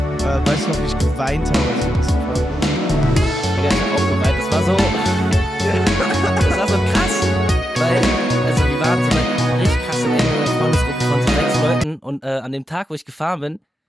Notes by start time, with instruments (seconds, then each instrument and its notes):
Already playing: analog synth bass D2, analog synth pad D3 F#3 A3 F#4, analog polysynth A3 D4 F#4 D5, riser
0.19 analog synth bass D1, analog polysynth A3 D4 F#4 D5, closed hi-hat
0.33 analog synth bass D1
0.46 analog synth bass D2, snare, closed hi-hat
0.60 analog polysynth A3 D4 F#4 D5
0.73 analog synth bass D1, closed hi-hat
0.87 analog synth bass D1
1.00 analog synth bass D2, analog polysynth A3 D4 F#4 B4, analog synth pad A3 B3, kick, closed hi-hat
1.27 analog synth bass D1, closed hi-hat
1.41 analog synth bass D1, analog polysynth A3 D4 F#4 B4
1.54 analog synth bass D2, snare, closed hi-hat
1.81 analog synth bass D1, closed hi-hat
1.95 analog synth bass D1, analog polysynth A3 D4 F#4 B4, kick
2.08 analog synth bass D2, kick, closed hi-hat
2.35 analog synth bass D1, analog polysynth A3 D4 F#4 B4, kick, closed hi-hat
2.49 analog synth bass D1
2.62 analog synth bass D2, snare, closed hi-hat
2.76 analog polysynth A3 D4 F#4 B4, high tom
2.89 analog synth bass D1, analog polysynth A3 D4 F#4 E5, closed hi-hat, mid tom
3.03 analog synth bass D1, mid tom
3.16 analog synth bass F#1, analog synth pad C#3 A3 F#4, analog polysynth A3 F#4 G#4 C#5, lead electric guitar A4, digital synth lead A5, kick, closed hi-hat, crash
3.43 analog synth bass F#2, open hi-hat
3.57 analog synth bass F#2, analog polysynth A3 F#4 G#4 C#5
3.71 analog synth bass F#1, lead electric guitar C#5, digital synth lead C#6, snare, closed hi-hat
3.98 analog synth bass F#2, open hi-hat
4.11 analog synth bass F#2, analog polysynth A3 F#4 G#4 C#5
4.25 analog synth bass F#1, lead electric guitar B4, digital synth lead B5, kick, closed hi-hat
4.52 analog synth bass F#2, analog polysynth A3 F#4 G#4 C#5, open hi-hat
4.65 analog synth bass F#2
4.79 analog synth bass F#1, lead electric guitar A4, digital synth lead A5, snare, closed hi-hat
4.92 analog polysynth A3 F#4 G#4 C#5
5.06 analog synth bass F#2, analog polysynth A3 F#4 G#4 F#5, open hi-hat
5.19 analog synth bass F#2
5.33 analog synth bass F#1, analog polysynth A3 F#4 G#4 C#5, lead electric guitar A4, digital synth lead A5, kick, closed hi-hat
5.60 analog synth bass F#2, open hi-hat
5.73 analog synth bass F#2, analog polysynth A3 F#4 G#4 C#5
5.87 analog synth bass F#1, lead electric guitar C#5, digital synth lead C#6, snare, closed hi-hat
6.14 analog synth bass F#2, open hi-hat
6.27 analog synth bass F#2, analog polysynth A3 F#4 G#4 C#5
6.41 analog synth bass F#1, lead electric guitar B4, digital synth lead B5, kick, closed hi-hat
6.68 analog synth bass F#2, analog polysynth A3 F#4 G#4 C#5, open hi-hat
6.82 analog synth bass F#2
6.95 analog synth bass F#1, lead electric guitar C#5, digital synth lead C#6, snare, closed hi-hat
7.08 analog polysynth A3 F#4 G#4 C#5
7.22 analog synth bass F#2, analog polysynth A3 F#4 G#4 F#5, open hi-hat
7.36 analog synth bass F#2
7.49 analog synth bass B1, analog synth pad D#3 F#3 B3, analog polysynth B3 D#4 F#4 D#5, lead electric guitar D#5, digital synth lead D#6, kick, closed hi-hat
7.76 analog synth bass B2, lead electric guitar C#5, digital synth lead C#6, open hi-hat
7.90 analog synth bass B2, analog polysynth B3 D#4 F#4 D#5
8.03 analog synth bass B1, snare, closed hi-hat
8.30 analog synth bass B2, open hi-hat
8.44 analog synth bass B2, analog polysynth B3 D#4 F#4 D#5
8.57 analog synth bass B1, lead electric guitar B4, digital synth lead B5, kick, closed hi-hat
8.84 analog synth bass B2, analog polysynth B3 D#4 F#4 D#5, lead electric guitar C#5, digital synth lead C#6, open hi-hat
8.98 analog synth bass B2
9.11 analog synth bass B1, lead electric guitar D#5, digital synth lead D#6, snare, closed hi-hat
9.25 analog polysynth B3 D#4 F#4 D#5
9.38 analog synth bass B2, analog polysynth B3 D#4 F#4 G#5, open hi-hat
9.52 analog synth bass B2
9.65 analog synth bass B1, analog polysynth B3 D#4 F#4 D#5, lead electric guitar B4, digital synth lead B5, kick, closed hi-hat
9.92 analog synth bass B2, open hi-hat
10.06 analog synth bass B2, analog polysynth B3 D#4 F#4 D#5, lead electric guitar A4
10.19 analog synth bass B1, lead electric guitar D#5, digital synth lead D#6, snare, closed hi-hat
10.46 analog synth bass B2, open hi-hat
10.60 analog synth bass B2, analog polysynth B3 D#4 F#4 D#5
10.73 analog synth bass B1, lead electric guitar B4, digital synth lead B5, kick, closed hi-hat
11.00 analog synth bass B2, analog polysynth B3 D#4 F#4 D#5, open hi-hat
11.14 analog synth bass B2
11.27 analog synth bass B1, lead electric guitar D#5, digital synth lead D#6, snare, closed hi-hat
11.41 analog polysynth B3 D#4 F#4 D#5
11.54 analog synth bass B2, analog polysynth B3 D#4 F#4 G#5, open hi-hat
11.68 analog synth bass B2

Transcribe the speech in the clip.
Äh, weißt du noch, wie ich geweint habe, als du losgefahren bist? Digga, ich habe auch geweint. Das war so. Ja. Das war so krass. Weil, also wir waren so eine richtig krasse enge Freundesgruppe von so ja. sechs Leuten und äh, an dem Tag, wo ich gefahren bin,